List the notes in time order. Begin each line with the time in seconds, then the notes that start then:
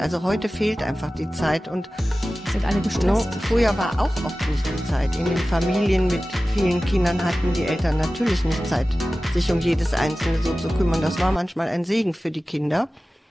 Already playing: F#5 E6
0.05 E2
0.29 E2 E3 G#3 B3 D#4 F#4
0.42 muted fingered electric bass stroke
0.53 E2
0.77 B1 E3 G#3 B3 D#4 G#4
1.14 E2
1.38 E1 E3 G#3 B3 D#4 F#4
1.98 A2 F#5 E6, kick, closed hi-hat, crash
2.11 cross-stick, closed hi-hat
2.22 A2 E3 A3 B3 C#4 F#4, open hi-hat
2.36 muted fingered electric bass stroke, closed hi-hat
2.47 A2, kick, clap, closed hi-hat
2.60 closed hi-hat
2.71 E2 E3 A3 B3 C#4 F#4, open hi-hat
2.84 closed hi-hat
2.95 E3 A3 B3 C#4 F#4, kick, closed hi-hat
3.08 A1
3.19 F#2, open hi-hat
3.32 cross-stick, closed hi-hat
3.44 F#2, kick, clap, closed hi-hat
3.56 E3 A3 B3 C#4 F#4
3.68 F#2, open hi-hat
3.80 E3 A3 B3 C#4 F#4, closed hi-hat
3.92 E2, kick, closed hi-hat
4.05 cross-stick, closed hi-hat
4.16 E2 E3 G#3 B3 D#4 F#4, open hi-hat
4.29 muted fingered electric bass stroke, closed hi-hat
4.41 E2, kick, clap, closed hi-hat
4.53 closed hi-hat
4.64 B1 E3 G#3 B3 D#4 G#4, clap, open hi-hat
4.78 closed hi-hat
4.89 kick, closed hi-hat
5.02 E2
5.13 open hi-hat
5.25 E1 E3 G#3 B3 D#4 F#4, cross-stick, closed hi-hat
5.37 B1, kick, clap, closed hi-hat
5.61 E3 G#3 B3 D#4 F#4, open hi-hat
5.74 E3 G#3 B3 D#4 F#4, closed hi-hat
5.86 A2, kick, closed hi-hat
5.98 cross-stick, closed hi-hat
6.10 A2 E3 A3 B3 C#4 F#4, open hi-hat
6.23 muted fingered electric bass stroke, closed hi-hat
6.34 A2, kick, clap, closed hi-hat
6.47 closed hi-hat
6.58 E2 E3 A3 B3 C#4 F#4, open hi-hat
6.71 closed hi-hat
6.82 E3 A3 B3 C#4 F#4, kick, closed hi-hat
6.95 A1
7.06 F#2, open hi-hat
7.19 cross-stick, closed hi-hat
7.31 F#2, kick, clap, closed hi-hat
7.43 E3 A3 B3 C#4 F#4
7.55 F#2, open hi-hat
7.68 E3 A3 B3 C#4 F#4, closed hi-hat
7.79 E2, kick, closed hi-hat
7.92 cross-stick, closed hi-hat
8.03 E2 E3 G#3 B3 D#4 F#4, open hi-hat
8.16 closed hi-hat
8.28 E2, kick, clap, closed hi-hat
8.40 closed hi-hat
8.51 B1 E3 G#3 B3 D#4 G#4, clap, open hi-hat
8.65 closed hi-hat
8.76 kick, closed hi-hat
8.89 E2
9.00 E3 G#3 B3 D#4 F#4, open hi-hat
9.13 E1, cross-stick, closed hi-hat
9.24 B1, kick, clap, closed hi-hat
9.48 E1 E3 G#3 B3 D#4 G#4, open hi-hat
9.61 B1, closed hi-hat
9.73 A2 D#5 D#6, kick, closed hi-hat
9.86 cross-stick, closed hi-hat
9.97 A2 E3 A3 B3 C#4 F#4, open hi-hat
10.10 muted fingered electric bass stroke, closed hi-hat
10.21 A2, kick, clap, closed hi-hat
10.34 closed hi-hat
10.45 E2 E3 A3 B3 C#4 F#4, open hi-hat
10.58 closed hi-hat
10.69 E3 A3 B3 C#4 F#4, kick, closed hi-hat
10.82 A1
10.94 F#2, open hi-hat
11.07 cross-stick, closed hi-hat
11.18 F#2, kick, clap, closed hi-hat
11.30 E3 A3 B3 C#4 F#4